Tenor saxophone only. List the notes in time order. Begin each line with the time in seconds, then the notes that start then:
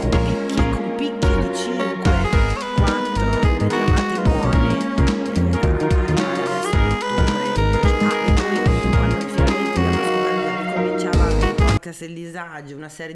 1.79 C#4
2.07 F4
2.24 G#4
2.57 C#5
2.62 B4
3.17 A#4
3.45 G#4
3.72 F#4
4.17 F4
4.27 D#4
4.45 C#4
6.20 C#4
6.47 F4
6.65 G#4
7.02 B4
7.57 A#4
7.85 G#4
8.40 F#4
8.67 G#4
9.50 G#4
9.77 F#4
11.42 F#4
11.60 G#4